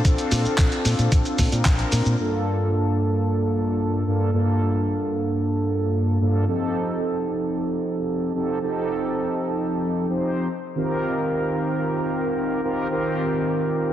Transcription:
0.05 A#1 C4 D4 F4 A4, kick, closed hi-hat, shaker
0.18 closed hi-hat, shaker
0.32 A#2, open hi-hat, shaker
0.45 muted fingered electric bass stroke, closed hi-hat, shaker
0.58 A#1, kick, clap, closed hi-hat, shaker
0.72 closed hi-hat, shaker
0.85 A#2, open hi-hat, shaker
0.99 A#2, closed hi-hat, shaker
1.12 A#1, kick, closed hi-hat, shaker
1.25 closed hi-hat, shaker
1.39 A#2, kick, open hi-hat, shaker
1.51 A#2 C4 D4 F4 A#4, closed hi-hat, shaker
1.65 A#1, kick, clap, closed hi-hat, shaker
1.79 closed hi-hat
1.92 A#2, open hi-hat, shaker
2.06 A#2, shaker
2.18 G2 A#3 D4 F4 A4
4.06 G2 A#3 D4 F4 A4
4.33 G2 A#3 D4 F4 A4
6.20 G2 A#3 D4 F4 A4
6.47 F3 C4 D#4 G4 A4
8.34 F3 C4 D#4 G4 A4
8.61 F3 C4 D#4 G4 A4
10.09 F3 C4 D#4 G4 C5
10.75 D#3 C4 F4 G4 A#4
12.63 D#3 C4 F4 G4 A#4
12.90 D#3 C4 F4 G4 A#4

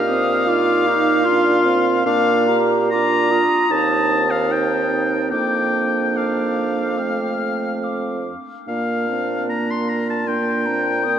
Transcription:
Already playing: A#2 G4 F5
0.08 C4 D#6
0.47 D#4 F4 D6
0.87 D#4
1.25 D4 F4 C6
1.65 C4
2.06 A#2 A#3 D4 F5 D6
2.47 G4 A#5
2.91 D4 F4 A#5 D6
3.31 F4 D#6
3.70 D#2 C4 D#4 A5
4.31 F5
4.49 D#4 G5
5.30 F2 A#3 D4 G5 D6
6.15 F5 D6
6.99 A3 C4 F6
7.84 D6
8.66 A#2 A#3 D4 F5
9.08 C4
9.49 A#3 A#5
9.71 C6
9.89 A#5
10.10 A5
10.26 A#3 D4 G5 C6
10.66 C4 A#5
11.03 A#3 F4 D#6

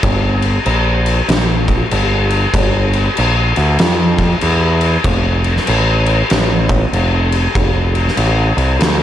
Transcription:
0.03 G1, kick, crash
0.42 crash
0.66 A#1, crash
1.06 crash
1.28 A#1, snare, crash
1.68 kick, crash
1.91 G1, crash
2.30 crash
2.53 G1, kick, crash
2.93 crash
3.17 A#1, crash
3.56 D2, crash
3.79 F2, snare, crash
4.18 kick, crash
4.41 E2, crash
4.81 crash
5.04 F1, kick, crash
5.44 crash
5.57 snare
5.67 A1, crash
6.06 crash
6.30 A1, snare, crash
6.69 kick, crash
6.93 F1, crash
7.32 crash
7.55 F1, kick, crash
7.95 crash
8.08 snare
8.17 A1, crash
8.57 C2, crash
8.79 D2, snare, crash

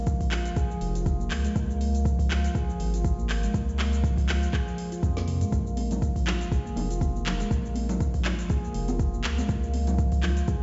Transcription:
Already playing: A#1
0.07 F3, kick, closed hi-hat, shaker
0.21 kick, open hi-hat, shaker
0.31 F4, clap, open hi-hat
0.45 closed hi-hat, shaker
0.56 G#4, kick, closed hi-hat, shaker
0.70 F3, shaker
0.81 F1, open hi-hat
0.95 F4, closed hi-hat, shaker
1.06 kick, closed hi-hat, shaker
1.20 A#3, shaker
1.31 C#2, clap, open hi-hat
1.45 G#3, closed hi-hat, shaker
1.56 C#2 A#3, kick, closed hi-hat, shaker
1.70 shaker
1.81 A#3, open hi-hat
1.95 closed hi-hat, shaker
2.05 F3, kick, closed hi-hat, shaker
2.19 kick, open hi-hat, shaker
2.31 F4, clap, open hi-hat
2.44 closed hi-hat, shaker
2.55 C#2 G#4, kick, closed hi-hat, shaker
2.69 F3, shaker
2.80 G#1, open hi-hat
2.94 F4, closed hi-hat, shaker
3.04 kick, closed hi-hat, shaker
3.19 A#3, shaker
3.29 clap, open hi-hat
3.43 G#3, closed hi-hat, shaker
3.54 C#2 A#3, kick, closed hi-hat, shaker
3.69 shaker
3.79 A#3, clap, open hi-hat
3.93 closed hi-hat, shaker
4.04 F3, kick, closed hi-hat, shaker
4.17 kick, open hi-hat, shaker
4.29 F4, clap, open hi-hat
4.43 closed hi-hat, shaker
4.53 G#4, kick, clap, closed hi-hat, shaker
4.67 F3, shaker
4.78 open hi-hat
4.92 F4, closed hi-hat, shaker
5.03 F2, kick, closed hi-hat, shaker
5.17 A#3, snare, shaker
5.28 open hi-hat, mid tom
5.41 G#3, closed hi-hat, mid tom, shaker
5.52 A#1 A#3, kick, closed hi-hat, shaker
5.67 shaker
5.77 A#3, open hi-hat, high conga
5.91 closed hi-hat, high conga, low conga, shaker
6.02 F3, kick, closed hi-hat, shaker
6.16 kick, open hi-hat, shaker
6.27 F4, clap, open hi-hat, low conga
6.41 closed hi-hat, shaker
6.51 A#1 G#4, kick, closed hi-hat, shaker
6.66 A#3, shaker
6.76 F1, open hi-hat, high conga, low conga
6.91 F4, closed hi-hat, shaker
7.01 kick, closed hi-hat, high conga, shaker
7.15 A#3, shaker
7.26 clap, open hi-hat, low conga
7.40 G#3, closed hi-hat, shaker
7.51 A#1, kick, closed hi-hat, shaker
7.65 shaker
7.75 A#3, open hi-hat, high conga
7.89 closed hi-hat, high conga, low conga, shaker
8.00 F3, kick, closed hi-hat, shaker
8.14 kick, open hi-hat, shaker
8.25 F4, clap, open hi-hat, low conga
8.39 closed hi-hat, shaker
8.50 G#4, kick, closed hi-hat, high conga, shaker
8.64 A#3, shaker
8.74 F1, open hi-hat
8.88 F4, closed hi-hat, high conga, shaker
8.99 kick, closed hi-hat, shaker
9.14 A#3, shaker
9.24 C#2, clap, open hi-hat
9.38 G#3, closed hi-hat, high conga, shaker
9.49 C#2 A#3, kick, closed hi-hat, shaker
9.63 shaker
9.74 A#3, open hi-hat, high conga
9.87 closed hi-hat, high conga, low conga, shaker
9.98 F3, kick, closed hi-hat, shaker
10.12 kick, open hi-hat, shaker
10.23 F4, clap, open hi-hat, low conga
10.37 closed hi-hat, shaker
10.48 C#2 G#4, kick, closed hi-hat, shaker

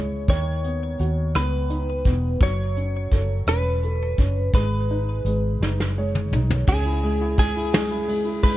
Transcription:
Already playing: C#2 C#3 G#3 E4 G#4 C#5
0.28 D#2 D#3 C#5, kick, closed hi-hat
0.64 B3, closed hi-hat
0.99 D#2 F#4, closed hi-hat
1.34 C#2 B3 B4, cross-stick, closed hi-hat
1.70 D#4, closed hi-hat
2.05 E1 B3, kick, closed hi-hat
2.40 F#1 F#3 C#5, kick, closed hi-hat
2.76 C#4, closed hi-hat
3.11 F#1 A4, kick, closed hi-hat
3.46 E1 C#4 B4, cross-stick, closed hi-hat
3.83 A4, closed hi-hat
4.18 F#1 C#4, kick, closed hi-hat
4.53 G#1 G#3 B4, kick, closed hi-hat
4.90 D#4, closed hi-hat
5.25 G#1 G#3, closed hi-hat
5.60 F#1 D#4, snare
5.80 snare
5.98 G#3 C#5
6.15 mid tom
6.32 B1 D#4, mid tom
6.51 floor tom
6.68 C#2 C#3 G#4, kick, crash
6.86 E4
7.03 G#3, ride
7.21 E4
7.38 G#3 G#4, kick, ride
7.56 E4
7.73 G#3, snare, ride
7.91 E4
8.08 G#3, ride
8.25 E4
8.43 G#3 B4, kick, ride

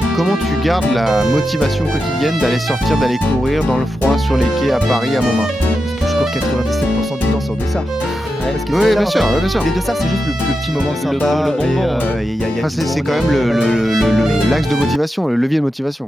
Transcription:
0.01 E2 C3 G3 A#3 E4 G4
0.26 A#3 E4 G4
0.41 D2 C3 G3 A#3 E4 G4
0.81 C2 C3 G3 A#3 E4 G4 D5
1.06 C5
1.20 F1 F3 C4 E4 A4
1.61 G1 F3 C4 E4 A4
1.85 C4 E4 A4 G5
2.00 A1 F3 C4 E4 A4 F5
2.29 E5
2.40 A#1 F3 C4 E4 A4
2.67 G5
2.81 A1 C#3 E3 A3 C#4 G4 A5
3.05 muted upright bass stroke
3.21 G1 C#3 E3 A3 C#4 G4
3.46 A3 C#4 G4
3.61 A1 C#3 E3 A3 C#4 G4
4.01 C#2 C#3 E3 A3 C#4 G4 A4
4.30 C5
4.41 D2 D3 F3 C4 D4 A4
4.68 D5
4.81 A2 D3 F3 C4 D4 A4
4.85 E5
5.00 E5
5.06 C4 D4 A4 F5
5.21 F#2 B2 F#3 A3 D#4 F#4 D#5
5.49 C#5
5.60 D#2 B2 F#3 A3 D#4 F#4
5.76 B4
6.00 E2 E3 A#3 D4 G4 D5
6.27 E5
6.40 D2 E3 A#3 D4 G4 C5
6.65 A#3 D4 G4 D5
6.81 A1 C#3 E3 A3 C#4 G4 C#5
7.05 muted upright bass stroke
7.21 C#2 C#3 E3 A3 C#4 G4
7.60 D2 D3 F3 C4 D4 A4
7.88 C5
8.00 D3 F3 C4 D4 A4 A#4
8.25 C4 D4 G#4 A4
8.40 A1 D3 F3 C4 D4 A4
8.68 A#4
8.80 D3 F3 C4 D4 A4 C5
9.05 D5
9.20 G1 D3 F3 A#3 D4 G4 E5
9.46 G4
9.60 D3 F3 A#3 D4 G4 A#4
9.84 A#3 D4 G4 D5
9.99 C2 C3 G3 A#3 E4 G4 E5
10.39 C3 G3 A#3 E4 G4
10.79 F2 F3 C4 D4 A4
11.20 F3 C4 D4 A4
11.45 C4 D4 A4
11.60 C2 F3 C4 D4 A4
12.00 F3 C4 D4 A4
12.39 F2 F3 C4 D#4 A4
12.80 F3 C4 D#4 A4
13.05 C4 D#4 A4 B4
13.20 C2 F3 C4 D#4 A4 C5
13.48 D5
13.61 F3 C4 D#4 A4 D#5
13.86 E5
14.00 A#1 D3 F3 A#3 D4 A4 D5
14.26 F5
14.40 D3 F3 A#3 D4 A4 E5
14.65 A#3 D4 A4 G5
14.80 F1 D3 F3 A#3 D4 A4 A5

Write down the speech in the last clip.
Comment tu gardes la motivation quotidienne d'aller sortir, d'aller courir dans le froid, sur les quais à Paris, à Montmartre? Parce que je cours 97% du temps sur Dossard. Ouais. Parce que c'est Oui, ça, bien sûr, ouais, bien sûr. Les Dossards, c'est juste le, le petit Le- moment le- sympa. le bonbon, et, euh, et il y a- il y a Enfin, du c'est quand même du le- contact. le- le- le- Mais- l'axe de motivation, le levier de motivation.